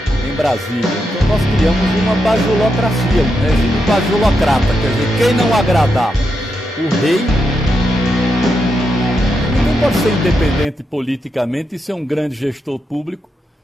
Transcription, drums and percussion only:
0.06 kick, crash
0.45 crash
0.82 snare, crash
1.21 kick, crash
1.59 kick, crash
1.97 crash
2.36 snare, crash
2.73 crash
3.11 kick, crash
3.49 kick, crash
3.87 snare, crash
4.25 kick, crash
4.63 kick, crash
5.02 crash
5.39 snare, crash
5.78 crash
6.15 kick, crash
6.53 crash
6.91 snare, crash
7.29 kick, crash
7.67 kick, crash
8.05 crash
8.43 snare, crash
8.80 crash
9.18 kick, crash
9.56 kick, crash
9.94 snare, crash
10.30 kick, crash

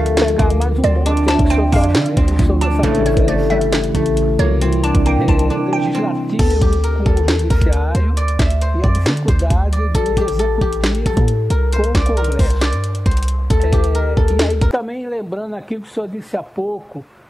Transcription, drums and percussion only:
0.06 closed hi-hat
0.17 snare, clap, closed hi-hat
0.28 closed hi-hat
0.39 kick, closed hi-hat
0.50 closed hi-hat
0.61 closed hi-hat
0.84 closed hi-hat
1.06 closed hi-hat
1.17 closed hi-hat
1.28 snare, clap, closed hi-hat
1.39 kick, closed hi-hat
1.50 closed hi-hat
1.72 kick, open hi-hat
1.84 closed hi-hat
1.95 snare, clap, closed hi-hat
2.06 closed hi-hat
2.17 kick, closed hi-hat
2.28 closed hi-hat
2.39 kick, closed hi-hat
2.61 closed hi-hat
2.84 kick, closed hi-hat
2.95 closed hi-hat
3.06 closed hi-hat
3.17 kick, closed hi-hat
3.28 closed hi-hat
3.61 closed hi-hat
3.72 snare, clap, closed hi-hat
3.84 closed hi-hat
3.95 kick, closed hi-hat
4.06 closed hi-hat
4.17 closed hi-hat
4.39 closed hi-hat
4.61 closed hi-hat
4.73 closed hi-hat
4.84 closed hi-hat
4.95 kick, closed hi-hat
5.06 closed hi-hat
5.28 kick
5.39 closed hi-hat
6.39 kick, closed hi-hat, crash
6.50 closed hi-hat
6.61 kick, closed hi-hat
6.73 closed hi-hat
6.84 closed hi-hat
7.06 kick
7.17 closed hi-hat
7.28 snare, clap, closed hi-hat
7.39 closed hi-hat
7.50 kick, closed hi-hat
7.61 kick, closed hi-hat
7.73 closed hi-hat
7.95 closed hi-hat
8.17 closed hi-hat
8.28 closed hi-hat
8.39 kick, snare, clap, closed hi-hat
8.50 closed hi-hat
8.61 closed hi-hat
8.84 kick
8.95 closed hi-hat
9.06 snare, clap, closed hi-hat
9.17 closed hi-hat
9.28 kick, closed hi-hat
9.39 closed hi-hat
9.50 kick, closed hi-hat
9.73 closed hi-hat
9.95 kick, closed hi-hat
10.06 closed hi-hat
10.17 kick, closed hi-hat
10.28 closed hi-hat
10.39 closed hi-hat
10.61 kick
10.73 closed hi-hat
10.84 snare, clap, closed hi-hat
10.95 closed hi-hat
11.06 kick, closed hi-hat
11.17 kick, closed hi-hat
11.28 closed hi-hat
11.50 closed hi-hat
11.72 closed hi-hat
11.84 closed hi-hat
11.95 kick, snare, clap, closed hi-hat
12.06 closed hi-hat
12.17 closed hi-hat
12.24 closed hi-hat
12.32 closed hi-hat
12.39 kick, open hi-hat
12.50 closed hi-hat
12.61 snare, clap, closed hi-hat
12.73 closed hi-hat
12.84 closed hi-hat
12.95 closed hi-hat
13.06 kick, closed hi-hat
13.11 closed hi-hat
13.17 closed hi-hat
13.23 closed hi-hat
13.28 closed hi-hat
13.50 kick, closed hi-hat
13.62 closed hi-hat
13.73 kick, closed hi-hat
13.84 closed hi-hat
13.95 closed hi-hat
14.17 kick
14.28 closed hi-hat
14.39 snare, clap, closed hi-hat
14.50 closed hi-hat
14.61 kick, closed hi-hat

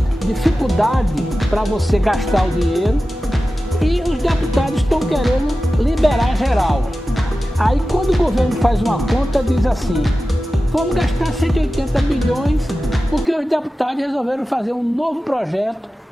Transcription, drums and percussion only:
0.11 snare, cabasa
0.21 open hi-hat, tambourine, percussion blips
0.35 snare, cabasa
0.45 kick, snare, clap, tambourine
0.59 closed hi-hat, high tom, cabasa
0.69 open hi-hat, mid tom, tambourine
0.83 percussion blips, cabasa
0.93 kick, tambourine
1.07 snare, cabasa
1.17 open hi-hat, mid tom, tambourine
1.31 closed hi-hat, high tom, cabasa
1.41 kick, snare, clap, tambourine, percussion blips
1.55 cabasa
1.65 open hi-hat, tambourine
1.79 cabasa
1.89 kick, tambourine
2.03 percussion blips, cabasa
2.13 open hi-hat, high tom, tambourine
2.27 cabasa
2.37 kick, snare, clap, tambourine
2.51 high tom, cabasa
2.61 open hi-hat, tambourine, percussion blips
2.75 snare, cabasa
2.85 kick, tambourine
2.99 cabasa
3.09 open hi-hat, tambourine
3.23 snare, high tom, percussion blips, cabasa
3.33 kick, snare, clap, open hi-hat
3.47 snare, cabasa
3.57 open hi-hat, tambourine
3.71 snare, cabasa
3.81 kick, tambourine, percussion blips
3.95 snare, cabasa
4.05 open hi-hat, tambourine
4.19 snare, cabasa
4.29 kick, snare, clap, tambourine
4.43 closed hi-hat, high tom, percussion blips, cabasa
4.53 open hi-hat, mid tom, tambourine
4.67 cabasa
4.77 kick, tambourine
4.91 snare, tambourine, cabasa
5.01 open hi-hat, mid tom, percussion blips
5.15 high tom, tambourine, cabasa
5.25 kick, snare, clap, tambourine
5.39 cabasa
5.49 open hi-hat, tambourine
5.63 percussion blips, cabasa
5.73 kick, tambourine
5.87 cabasa
5.97 snare, open hi-hat, high tom
6.11 kick, snare, open hi-hat, cabasa
6.21 kick, snare, clap, open hi-hat, percussion blips
6.35 snare, open hi-hat, high tom, cabasa
6.45 snare, open hi-hat
6.52 snare, open hi-hat
6.59 snare, open hi-hat, cabasa
6.64 snare, open hi-hat
6.69 kick, tambourine, percussion blips
6.83 cabasa
6.93 open hi-hat, tambourine
7.07 snare, high tom, cabasa
7.17 kick, snare, clap, open hi-hat
7.31 snare, percussion blips, cabasa
7.41 open hi-hat, tambourine
7.55 snare, cabasa
7.65 kick, tambourine
7.79 snare, cabasa
7.89 open hi-hat, tambourine, percussion blips
8.03 snare, cabasa
8.13 kick, snare, clap, tambourine
8.27 closed hi-hat, high tom, cabasa
8.37 open hi-hat, mid tom, tambourine
8.51 percussion blips, cabasa
8.61 kick, tambourine
8.75 snare, cabasa
8.85 open hi-hat, mid tom, tambourine
8.99 closed hi-hat, high tom, cabasa
9.09 kick, snare, clap, tambourine, percussion blips
9.23 cabasa
9.33 open hi-hat, tambourine
9.47 cabasa
9.57 kick, tambourine
9.71 percussion blips, cabasa
9.81 open hi-hat, high tom, tambourine
9.95 cabasa
10.05 kick, snare, clap, tambourine
10.19 high tom, cabasa
10.29 open hi-hat, tambourine, percussion blips
10.43 snare, cabasa
10.53 kick, tambourine
10.67 cabasa
10.77 open hi-hat, tambourine
10.91 snare, high tom, percussion blips, cabasa
11.01 kick, snare, clap, open hi-hat
11.15 snare, cabasa
11.25 open hi-hat, tambourine
11.39 snare, cabasa
11.49 kick, tambourine, percussion blips
11.63 snare, cabasa
11.73 open hi-hat, tambourine
11.87 snare, cabasa
11.97 kick, snare, clap, tambourine
12.11 closed hi-hat, high tom, percussion blips, cabasa
12.21 open hi-hat, mid tom, tambourine
12.35 cabasa
12.45 kick, tambourine
12.59 snare, cabasa
12.69 open hi-hat, mid tom, tambourine, percussion blips
12.83 closed hi-hat, high tom, cabasa
12.93 kick, snare, clap, tambourine
13.07 cabasa
13.17 open hi-hat, tambourine

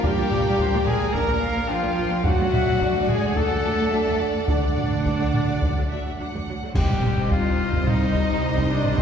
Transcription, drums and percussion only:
0.04 taiko
0.31 taiko low-mid
0.45 taiko low-mid
0.59 taiko
0.87 taiko low-mid
1.14 taiko
2.25 taiko
2.53 taiko low-mid
2.67 taiko low-mid
2.81 taiko
3.08 taiko low-mid
3.36 taiko
4.48 taiko
4.77 taiko low-mid
4.91 taiko low-mid
5.05 taiko
5.34 taiko low-mid
5.62 taiko
6.75 concert bass drum, taiko, crash
6.90 taiko low-mid
7.04 taiko low-mid
7.18 taiko low-mid
7.32 taiko
7.73 taiko
7.87 taiko low-mid
8.15 taiko
8.57 taiko
8.85 taiko low-mid
8.98 taiko

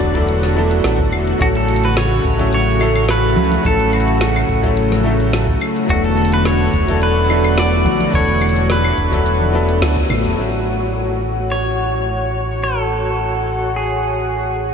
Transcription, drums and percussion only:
0.00 kick, closed hi-hat, shaker
0.15 kick, closed hi-hat, shaker
0.28 closed hi-hat, shaker
0.43 snare
0.57 shaker
0.71 closed hi-hat, shaker
0.84 snare, closed hi-hat, shaker
0.99 kick, shaker
1.12 closed hi-hat, claves, shaker
1.27 closed hi-hat, shaker
1.41 kick, closed hi-hat, shaker
1.55 closed hi-hat, shaker
1.68 closed hi-hat, shaker
1.76 closed hi-hat
1.84 closed hi-hat, shaker
1.97 snare, closed hi-hat, shaker
2.12 shaker
2.25 kick, closed hi-hat, shaker
2.39 kick, closed hi-hat, shaker
2.53 closed hi-hat, shaker
2.81 claves, shaker
2.96 closed hi-hat, claves, shaker
3.09 snare, closed hi-hat, shaker
3.36 closed hi-hat, high conga, shaker
3.51 closed hi-hat, high conga, shaker
3.65 kick, closed hi-hat, shaker
3.80 closed hi-hat, shaker
3.93 closed hi-hat, claves, shaker
4.00 closed hi-hat
4.08 closed hi-hat, shaker
4.21 snare, closed hi-hat, shaker
4.36 claves, shaker
4.49 kick, closed hi-hat, shaker
4.64 kick, closed hi-hat, shaker
4.77 closed hi-hat, shaker
4.91 snare, high conga
5.05 shaker
5.20 closed hi-hat, shaker
5.33 snare, closed hi-hat, shaker
5.48 kick, shaker
5.61 closed hi-hat, claves, shaker
5.76 closed hi-hat, shaker
5.89 kick, closed hi-hat, shaker
6.04 closed hi-hat, shaker
6.17 closed hi-hat, shaker
6.25 closed hi-hat
6.32 closed hi-hat, shaker
6.45 snare, closed hi-hat, shaker
6.61 shaker
6.74 kick, closed hi-hat, shaker
6.88 kick, closed hi-hat, shaker
7.02 closed hi-hat, shaker
7.30 claves, shaker
7.44 closed hi-hat, claves, shaker
7.58 snare, closed hi-hat, shaker
7.85 closed hi-hat, high conga, shaker
8.00 closed hi-hat, high conga, shaker
8.14 kick, closed hi-hat, shaker
8.28 closed hi-hat, shaker
8.41 closed hi-hat, claves, shaker
8.49 closed hi-hat
8.56 closed hi-hat, shaker
8.70 snare, closed hi-hat, shaker
8.84 claves, shaker
8.98 kick, closed hi-hat, shaker
9.13 kick, closed hi-hat, shaker
9.26 closed hi-hat, shaker
9.40 high conga, shaker
9.54 shaker
9.69 closed hi-hat, shaker
9.82 snare, closed hi-hat, shaker
9.97 kick, shaker
10.10 closed hi-hat, low conga, claves, shaker
10.25 closed hi-hat, shaker

